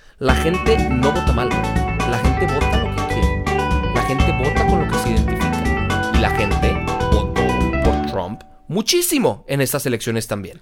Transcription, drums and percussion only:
0.29 kick medium
0.29 cross-stick medium
0.29 closed hi-hat soft
0.29 low agogo medium
0.54 closed hi-hat soft
0.66 kick medium
0.66 cross-stick medium
0.66 closed hi-hat soft
0.66 low agogo medium
0.77 kick medium
0.77 closed hi-hat soft
0.77 high conga medium
1.02 cross-stick medium
1.02 closed hi-hat medium
1.02 low agogo medium
1.15 closed hi-hat soft
1.27 kick medium
1.27 closed hi-hat medium
1.27 muted conga soft
1.50 cross-stick medium
1.50 closed hi-hat soft
1.50 muted conga soft
1.50 high conga medium
1.50 low agogo medium
1.64 closed hi-hat soft
1.75 kick medium
1.75 closed hi-hat soft
1.75 high conga medium
1.99 cross-stick medium
1.99 closed hi-hat medium
1.99 muted conga soft
1.99 low agogo medium
2.13 closed hi-hat soft
2.24 kick medium
2.24 cross-stick medium
2.24 closed hi-hat soft
2.24 low agogo medium
2.48 closed hi-hat soft
2.61 kick medium
2.61 cross-stick medium
2.61 closed hi-hat soft
2.61 low agogo medium
2.73 kick medium
2.73 closed hi-hat soft
2.73 high conga medium
2.98 cross-stick medium
2.98 closed hi-hat medium
2.98 low agogo medium
3.10 closed hi-hat soft
3.22 kick medium
3.22 closed hi-hat soft
3.22 muted conga soft
3.22 high conga medium
3.46 cross-stick medium
3.46 closed hi-hat soft
3.46 muted conga soft
3.46 low agogo medium
3.59 closed hi-hat soft
3.71 kick medium
3.71 closed hi-hat soft
3.71 high conga medium
3.95 cross-stick medium
3.95 closed hi-hat soft
3.95 muted conga soft
3.95 low agogo medium
4.08 closed hi-hat soft
4.19 kick medium
4.19 cross-stick medium
4.19 closed hi-hat soft
4.19 low agogo medium
4.44 closed hi-hat soft
4.56 kick medium
4.56 cross-stick medium
4.56 closed hi-hat soft
4.56 low agogo medium
4.68 kick medium
4.68 closed hi-hat soft
4.68 high conga medium
4.93 cross-stick medium
4.93 closed hi-hat medium
4.93 low agogo medium
5.05 closed hi-hat soft
5.17 kick loud
5.17 closed hi-hat medium
5.41 cross-stick medium
5.41 closed hi-hat soft
5.41 muted conga soft
5.41 high conga medium
5.41 low agogo medium
5.53 closed hi-hat medium
5.65 kick medium
5.65 closed hi-hat soft
5.65 high conga medium
5.90 cross-stick medium
5.90 closed hi-hat medium
5.90 muted conga soft
5.90 low agogo medium
6.03 closed hi-hat medium
6.14 kick medium
6.14 cross-stick medium
6.14 closed hi-hat medium
6.14 low agogo medium
6.39 closed hi-hat soft
6.51 kick medium
6.51 cross-stick medium
6.51 closed hi-hat soft
6.51 low agogo medium
6.62 kick medium
6.62 closed hi-hat soft
6.62 high conga medium
6.88 cross-stick medium
6.88 closed hi-hat soft
6.88 low agogo medium
7.00 closed hi-hat soft
7.12 kick medium
7.12 closed hi-hat medium
7.12 muted conga soft
7.12 high conga medium
7.36 cross-stick medium
7.36 closed hi-hat soft
7.36 muted conga soft
7.36 low agogo medium
7.49 closed hi-hat soft
7.60 kick medium
7.60 closed hi-hat soft
7.60 high conga medium
7.85 kick medium
7.85 crash medium
7.85 muted conga medium
7.85 low agogo medium

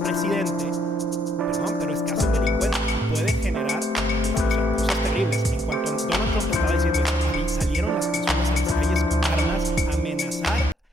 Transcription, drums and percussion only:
0.05 shaker soft
0.19 shaker soft
0.46 shaker medium
0.59 shaker soft
0.73 shaker soft
1.00 shaker medium
1.12 shaker medium
1.27 shaker soft
1.54 shaker medium
1.67 shaker soft
1.80 shaker soft
2.08 shaker medium
2.20 kick loud
2.20 open hi-hat medium
2.20 shaker medium
2.34 shaker soft
2.47 claves medium
2.61 open hi-hat soft
2.61 shaker medium
2.74 clap medium
2.74 open hi-hat medium
2.74 shaker medium
2.88 open hi-hat soft
2.88 claves medium
2.88 shaker soft
3.15 open hi-hat soft
3.15 shaker medium
3.28 kick loud
3.28 open hi-hat medium
3.28 claves medium
3.28 shaker medium
3.42 open hi-hat soft
3.42 shaker soft
3.69 open hi-hat soft
3.69 claves medium
3.69 shaker medium
3.82 open hi-hat medium
3.82 shaker medium
3.96 clap medium
3.96 open hi-hat soft
3.96 shaker soft
4.09 claves medium
4.24 open hi-hat soft
4.24 shaker medium
4.37 kick loud
4.37 open hi-hat medium
4.37 shaker medium
4.51 claves medium
4.51 shaker soft
4.78 open hi-hat soft
4.78 shaker medium
4.90 clap medium
4.90 open hi-hat medium
4.90 claves medium
4.90 shaker medium
5.05 open hi-hat soft
5.05 shaker soft
5.32 open hi-hat soft
5.32 claves medium
5.32 shaker medium
5.45 kick loud
5.45 open hi-hat medium
5.45 shaker medium
5.59 open hi-hat soft
5.59 shaker soft
5.72 claves medium
5.86 open hi-hat soft
5.86 shaker medium
5.98 open hi-hat medium
5.98 shaker medium
6.13 clap medium
6.13 open hi-hat soft
6.13 claves medium
6.13 shaker soft
6.26 kick loud
6.40 open hi-hat soft
6.40 shaker medium
6.53 kick loud
6.53 open hi-hat soft
6.53 claves medium
6.53 shaker medium
6.67 shaker soft
6.94 open hi-hat soft
6.94 claves medium
6.94 shaker medium
7.07 clap medium
7.07 open hi-hat medium
7.07 shaker medium
7.21 open hi-hat soft
7.21 shaker soft
7.34 claves medium
7.48 open hi-hat soft
7.48 shaker medium
7.61 kick loud
7.61 open hi-hat medium
7.61 shaker medium
7.75 open hi-hat soft
7.75 claves medium
7.75 shaker soft
8.02 open hi-hat soft
8.02 shaker medium
8.14 open hi-hat medium
8.14 claves medium
8.14 shaker medium
8.29 clap medium
8.29 open hi-hat soft
8.29 shaker soft
8.56 open hi-hat soft
8.56 claves medium
8.56 shaker medium
8.69 kick loud
8.69 open hi-hat medium
8.69 shaker medium
8.83 open hi-hat soft
8.83 shaker soft
8.96 claves medium
9.11 open hi-hat soft
9.11 shaker medium
9.24 clap medium
9.24 open hi-hat soft
9.24 shaker medium
9.38 open hi-hat soft
9.38 claves medium
9.38 shaker soft
9.65 open hi-hat soft
9.65 shaker medium
9.77 kick loud
9.77 open hi-hat medium
9.77 claves medium
9.77 shaker medium
9.92 open hi-hat soft
9.92 shaker soft
10.19 open hi-hat soft
10.19 claves medium
10.19 shaker medium
10.31 open hi-hat medium
10.31 shaker medium
10.46 clap medium
10.46 open hi-hat soft
10.46 shaker soft
10.58 kick loud
10.58 claves medium

